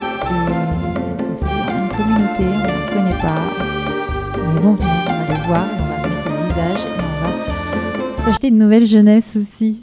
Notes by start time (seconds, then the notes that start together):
0.00 A3 C4 F4 G4 A4 G5
0.22 C2 A4, davul high
0.26 A5
0.47 A3 C4 F4 A4, davul high
0.53 F5
0.59 davul high
0.71 F2 F4, davul low
0.76 F5
0.84 davul high
0.95 A3 C4 F4 A4, davul high
1.08 davul high
1.18 A3 C4 F4 A4, davul high
1.32 davul high
1.41 D2 G4, davul low
1.47 G5
1.55 davul high
1.67 A3 D4 F4 A4 F5, davul high
1.90 A1 A4 A5, davul high
1.98 A4 A5
2.06 A4 A5
2.16 A3 D4 F4 A4, davul high
2.22 F5
2.29 davul high
2.40 D2 F4, davul low
2.45 F5
2.53 davul high
2.64 A3 D4 F4 A4, davul high
2.69 D5
2.76 davul high
2.88 A3 D4 F4 A4 F5, davul high
2.99 davul high
3.10 G1 G4 G5, davul low
3.20 A4 A5
3.24 davul high
3.28 G4 G5
3.37 A#3 D4 G4, davul high
3.41 A#4
3.49 davul high
3.60 D2, davul high
3.73 davul high
3.86 A#3 D4 G4 A#4, davul high
3.98 davul high
4.09 G1, davul low
4.22 davul high
4.34 A#3 D4 G4 A#4, davul high
4.46 davul high
4.57 A#3 D4 G4 A#4, davul high
4.68 davul high
4.79 D2 G4 G5, davul low
4.94 davul high
5.06 A3 D4 F4 A4 F5, davul high
5.29 A1 A4 A5, davul high
5.36 G4 G5
5.44 A4 A5
5.55 A3 D4 F4 A4 F5, davul high
5.68 davul high
5.79 D2 F4 F5, davul low
5.92 davul high
6.03 A3 D4 F4 A4 D5, davul high
6.15 davul high
6.26 A3 D4 D#4 F4 A4 D#5, davul high
6.38 davul high
6.50 F2 F4 F5, davul low
6.62 davul high
6.75 A3 C4 D#4 F4 A4 D#5, davul high
6.99 C2 D4 D5, davul high
7.24 A3 C4 D#4 F4 A4 D#5, davul high
7.37 davul high
7.48 F2 D4 D5, davul low
7.61 davul high
7.73 A3 C4 F4 A4, davul high
7.84 davul high
7.95 A3 C4 F4 A4, davul high
8.00 C5
8.06 davul high
8.18 D2 A4 A5, davul low
8.31 davul high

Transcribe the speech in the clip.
Et on s'est dit, on a une communauté, on ne la connaît pas, mais ils vont venir, on va les voir et on va mettre des visages et on va s'acheter une nouvelle jeunesse aussi.